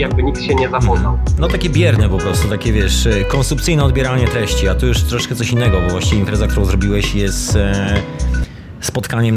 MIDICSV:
0, 0, Header, 1, 6, 480
1, 0, Start_track
1, 0, Tempo, 461538
1, 118, Time_signature, 4, 2, 24, 8
1, 8777, End_track
2, 0, Start_track
2, 0, Title_t, "Alto saxophone"
2, 0, Program_c, 0, 65
2, 2266, Note_on_c, 0, 68, 93
2, 2527, Note_off_c, 0, 68, 0
2, 3232, Note_on_c, 0, 71, 91
2, 3490, Note_off_c, 0, 71, 0
2, 4430, Note_on_c, 0, 68, 94
2, 4656, Note_off_c, 0, 68, 0
2, 4675, Note_on_c, 0, 71, 93
2, 4931, Note_off_c, 0, 71, 0
2, 5785, Note_on_c, 0, 75, 93
2, 6115, Note_off_c, 0, 75, 0
2, 8777, End_track
3, 0, Start_track
3, 0, Title_t, "Upright piano"
3, 0, Program_c, 1, 0
3, 0, Control_c, 1, 64, 127
3, 0, Note_on_c, 1, 54, 83
3, 0, Note_on_c, 1, 59, 80
3, 0, Note_on_c, 1, 68, 95
3, 95, Note_off_c, 1, 54, 0
3, 95, Note_on_c, 1, 54, 85
3, 114, Note_off_c, 1, 59, 0
3, 114, Note_on_c, 1, 59, 77
3, 116, Note_off_c, 1, 68, 0
3, 135, Note_on_c, 1, 68, 94
3, 453, Note_off_c, 1, 54, 0
3, 468, Note_on_c, 1, 54, 88
3, 472, Note_off_c, 1, 59, 0
3, 482, Note_off_c, 1, 68, 0
3, 509, Note_on_c, 1, 59, 79
3, 551, Note_on_c, 1, 68, 95
3, 1414, Note_off_c, 1, 54, 0
3, 1429, Note_on_c, 1, 54, 98
3, 1439, Note_off_c, 1, 59, 0
3, 1460, Note_off_c, 1, 68, 0
3, 1472, Note_on_c, 1, 59, 89
3, 1510, Note_on_c, 1, 70, 108
3, 1996, Note_off_c, 1, 54, 0
3, 2013, Note_on_c, 1, 51, 85
3, 2017, Note_off_c, 1, 59, 0
3, 2036, Note_off_c, 1, 70, 0
3, 2036, Note_on_c, 1, 61, 77
3, 2050, Control_c, 1, 64, 0
3, 2057, Note_on_c, 1, 71, 92
3, 2243, Control_c, 1, 64, 127
3, 2368, Note_off_c, 1, 51, 0
3, 2384, Note_on_c, 1, 51, 85
3, 2393, Note_off_c, 1, 61, 0
3, 2404, Note_off_c, 1, 71, 0
3, 2429, Note_on_c, 1, 61, 79
3, 2470, Note_on_c, 1, 71, 97
3, 3913, Note_off_c, 1, 51, 0
3, 3936, Note_off_c, 1, 61, 0
3, 3936, Note_on_c, 1, 51, 85
3, 3956, Note_off_c, 1, 71, 0
3, 3959, Note_on_c, 1, 61, 78
3, 3981, Note_on_c, 1, 71, 93
3, 4294, Note_off_c, 1, 51, 0
3, 4310, Note_on_c, 1, 51, 86
3, 4314, Note_off_c, 1, 61, 0
3, 4325, Note_off_c, 1, 71, 0
3, 4350, Note_on_c, 1, 61, 79
3, 4395, Note_on_c, 1, 71, 98
3, 5836, Note_off_c, 1, 51, 0
3, 5856, Note_off_c, 1, 61, 0
3, 5856, Note_on_c, 1, 51, 85
3, 5876, Note_on_c, 1, 61, 78
3, 5879, Note_off_c, 1, 71, 0
3, 5896, Note_on_c, 1, 71, 98
3, 6209, Note_off_c, 1, 51, 0
3, 6225, Note_on_c, 1, 51, 88
3, 6233, Note_off_c, 1, 61, 0
3, 6243, Note_off_c, 1, 71, 0
3, 6266, Note_on_c, 1, 61, 81
3, 6310, Note_on_c, 1, 71, 96
3, 7754, Note_off_c, 1, 51, 0
3, 7775, Note_off_c, 1, 61, 0
3, 7778, Note_on_c, 1, 51, 86
3, 7796, Note_off_c, 1, 71, 0
3, 7797, Note_on_c, 1, 61, 79
3, 7819, Note_on_c, 1, 71, 96
3, 8136, Note_off_c, 1, 51, 0
3, 8151, Note_on_c, 1, 51, 89
3, 8154, Note_off_c, 1, 61, 0
3, 8164, Note_off_c, 1, 71, 0
3, 8191, Note_on_c, 1, 61, 80
3, 8231, Note_on_c, 1, 71, 98
3, 8777, Note_off_c, 1, 51, 0
3, 8777, Note_off_c, 1, 61, 0
3, 8777, Note_off_c, 1, 71, 0
3, 8777, End_track
4, 0, Start_track
4, 0, Title_t, "Ambient pad"
4, 0, Program_c, 2, 92
4, 0, Note_on_c, 2, 54, 85
4, 0, Note_on_c, 2, 59, 79
4, 0, Note_on_c, 2, 66, 95
4, 1995, Note_off_c, 2, 54, 0
4, 1997, Note_off_c, 2, 66, 0
4, 2044, Note_on_c, 2, 49, 84
4, 2045, Note_on_c, 2, 63, 95
4, 8777, Note_off_c, 2, 49, 0
4, 8777, Note_off_c, 2, 59, 0
4, 8777, Note_off_c, 2, 63, 0
4, 8777, End_track
5, 0, Start_track
5, 0, Title_t, "Sub bass"
5, 0, Program_c, 3, 38
5, 115, Note_on_c, 3, 32, 100
5, 342, Note_off_c, 3, 32, 0
5, 834, Note_on_c, 3, 35, 104
5, 1561, Note_on_c, 3, 30, 83
5, 1577, Note_off_c, 3, 35, 0
5, 1785, Note_off_c, 3, 30, 0
5, 1804, Note_on_c, 3, 44, 99
5, 2027, Note_off_c, 3, 44, 0
5, 2038, Note_on_c, 3, 32, 100
5, 2264, Note_off_c, 3, 32, 0
5, 2768, Note_on_c, 3, 35, 105
5, 3231, Note_off_c, 3, 35, 0
5, 3236, Note_on_c, 3, 30, 94
5, 3850, Note_off_c, 3, 30, 0
5, 3957, Note_on_c, 3, 32, 99
5, 4183, Note_off_c, 3, 32, 0
5, 4675, Note_on_c, 3, 35, 104
5, 5145, Note_off_c, 3, 35, 0
5, 5875, Note_on_c, 3, 32, 100
5, 6102, Note_off_c, 3, 32, 0
5, 6594, Note_on_c, 3, 35, 102
5, 7064, Note_off_c, 3, 35, 0
5, 7076, Note_on_c, 3, 30, 90
5, 7690, Note_off_c, 3, 30, 0
5, 7795, Note_on_c, 3, 32, 100
5, 8022, Note_off_c, 3, 32, 0
5, 8518, Note_on_c, 3, 35, 106
5, 8777, Note_off_c, 3, 35, 0
5, 8777, End_track
6, 0, Start_track
6, 0, Title_t, "Drums"
6, 115, Note_on_c, 9, 36, 122
6, 219, Note_off_c, 9, 36, 0
6, 363, Note_on_c, 9, 75, 34
6, 363, Note_on_c, 9, 82, 53
6, 467, Note_off_c, 9, 75, 0
6, 467, Note_off_c, 9, 82, 0
6, 508, Note_on_c, 9, 36, 65
6, 514, Note_on_c, 9, 82, 31
6, 600, Note_on_c, 9, 37, 115
6, 612, Note_off_c, 9, 36, 0
6, 618, Note_off_c, 9, 82, 0
6, 704, Note_off_c, 9, 37, 0
6, 844, Note_on_c, 9, 82, 58
6, 948, Note_off_c, 9, 82, 0
6, 997, Note_on_c, 9, 75, 60
6, 997, Note_on_c, 9, 82, 31
6, 1101, Note_off_c, 9, 75, 0
6, 1101, Note_off_c, 9, 82, 0
6, 1317, Note_on_c, 9, 36, 108
6, 1326, Note_on_c, 9, 82, 54
6, 1421, Note_off_c, 9, 36, 0
6, 1430, Note_off_c, 9, 82, 0
6, 1559, Note_on_c, 9, 37, 107
6, 1663, Note_off_c, 9, 37, 0
6, 1715, Note_on_c, 9, 82, 31
6, 1800, Note_off_c, 9, 82, 0
6, 1800, Note_on_c, 9, 82, 54
6, 1904, Note_off_c, 9, 82, 0
6, 2037, Note_on_c, 9, 36, 121
6, 2141, Note_off_c, 9, 36, 0
6, 2285, Note_on_c, 9, 75, 33
6, 2285, Note_on_c, 9, 82, 53
6, 2389, Note_off_c, 9, 75, 0
6, 2389, Note_off_c, 9, 82, 0
6, 2430, Note_on_c, 9, 36, 110
6, 2436, Note_on_c, 9, 82, 30
6, 2517, Note_on_c, 9, 37, 106
6, 2534, Note_off_c, 9, 36, 0
6, 2540, Note_off_c, 9, 82, 0
6, 2621, Note_off_c, 9, 37, 0
6, 2759, Note_on_c, 9, 82, 55
6, 2863, Note_off_c, 9, 82, 0
6, 2914, Note_on_c, 9, 75, 65
6, 2914, Note_on_c, 9, 82, 30
6, 3018, Note_off_c, 9, 75, 0
6, 3018, Note_off_c, 9, 82, 0
6, 3239, Note_on_c, 9, 75, 62
6, 3239, Note_on_c, 9, 82, 53
6, 3343, Note_off_c, 9, 75, 0
6, 3343, Note_off_c, 9, 82, 0
6, 3476, Note_on_c, 9, 37, 108
6, 3580, Note_off_c, 9, 37, 0
6, 3632, Note_on_c, 9, 82, 30
6, 3719, Note_off_c, 9, 82, 0
6, 3719, Note_on_c, 9, 75, 48
6, 3719, Note_on_c, 9, 82, 51
6, 3823, Note_off_c, 9, 75, 0
6, 3823, Note_off_c, 9, 82, 0
6, 3956, Note_on_c, 9, 36, 115
6, 4060, Note_off_c, 9, 36, 0
6, 4202, Note_on_c, 9, 75, 35
6, 4202, Note_on_c, 9, 82, 50
6, 4306, Note_off_c, 9, 75, 0
6, 4306, Note_off_c, 9, 82, 0
6, 4349, Note_on_c, 9, 36, 62
6, 4356, Note_on_c, 9, 82, 31
6, 4438, Note_on_c, 9, 37, 105
6, 4453, Note_off_c, 9, 36, 0
6, 4460, Note_off_c, 9, 82, 0
6, 4542, Note_off_c, 9, 37, 0
6, 4680, Note_on_c, 9, 82, 55
6, 4784, Note_off_c, 9, 82, 0
6, 4835, Note_on_c, 9, 75, 63
6, 4835, Note_on_c, 9, 82, 30
6, 4939, Note_off_c, 9, 75, 0
6, 4939, Note_off_c, 9, 82, 0
6, 5154, Note_on_c, 9, 36, 106
6, 5158, Note_on_c, 9, 82, 54
6, 5258, Note_off_c, 9, 36, 0
6, 5262, Note_off_c, 9, 82, 0
6, 5400, Note_on_c, 9, 37, 102
6, 5504, Note_off_c, 9, 37, 0
6, 5558, Note_on_c, 9, 82, 30
6, 5643, Note_off_c, 9, 82, 0
6, 5643, Note_on_c, 9, 82, 52
6, 5747, Note_off_c, 9, 82, 0
6, 5875, Note_on_c, 9, 36, 116
6, 5979, Note_off_c, 9, 36, 0
6, 6125, Note_on_c, 9, 75, 37
6, 6125, Note_on_c, 9, 82, 54
6, 6229, Note_off_c, 9, 75, 0
6, 6229, Note_off_c, 9, 82, 0
6, 6269, Note_on_c, 9, 36, 106
6, 6279, Note_on_c, 9, 82, 31
6, 6366, Note_on_c, 9, 37, 105
6, 6373, Note_off_c, 9, 36, 0
6, 6383, Note_off_c, 9, 82, 0
6, 6470, Note_off_c, 9, 37, 0
6, 6602, Note_on_c, 9, 82, 54
6, 6706, Note_off_c, 9, 82, 0
6, 6753, Note_on_c, 9, 75, 69
6, 6753, Note_on_c, 9, 82, 31
6, 6857, Note_off_c, 9, 75, 0
6, 6857, Note_off_c, 9, 82, 0
6, 7085, Note_on_c, 9, 75, 66
6, 7085, Note_on_c, 9, 82, 55
6, 7189, Note_off_c, 9, 75, 0
6, 7189, Note_off_c, 9, 82, 0
6, 7320, Note_on_c, 9, 37, 104
6, 7424, Note_off_c, 9, 37, 0
6, 7477, Note_on_c, 9, 82, 30
6, 7561, Note_off_c, 9, 82, 0
6, 7561, Note_on_c, 9, 75, 54
6, 7561, Note_on_c, 9, 82, 54
6, 7665, Note_off_c, 9, 75, 0
6, 7665, Note_off_c, 9, 82, 0
6, 7797, Note_on_c, 9, 36, 118
6, 7901, Note_off_c, 9, 36, 0
6, 8045, Note_on_c, 9, 75, 38
6, 8045, Note_on_c, 9, 82, 57
6, 8149, Note_off_c, 9, 75, 0
6, 8149, Note_off_c, 9, 82, 0
6, 8190, Note_on_c, 9, 36, 62
6, 8195, Note_on_c, 9, 82, 33
6, 8280, Note_on_c, 9, 37, 104
6, 8294, Note_off_c, 9, 36, 0
6, 8299, Note_off_c, 9, 82, 0
6, 8384, Note_off_c, 9, 37, 0
6, 8521, Note_on_c, 9, 82, 59
6, 8625, Note_off_c, 9, 82, 0
6, 8673, Note_on_c, 9, 75, 67
6, 8673, Note_on_c, 9, 82, 31
6, 8777, Note_off_c, 9, 75, 0
6, 8777, Note_off_c, 9, 82, 0
6, 8777, End_track
0, 0, End_of_file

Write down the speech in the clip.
jakby nikt się nie zapoznał. No takie bierne po prostu, takie wiesz, konsumpcyjne odbieranie treści, a tu już troszkę coś innego, bo właściwie impreza, którą zrobiłeś jest e, spotkaniem,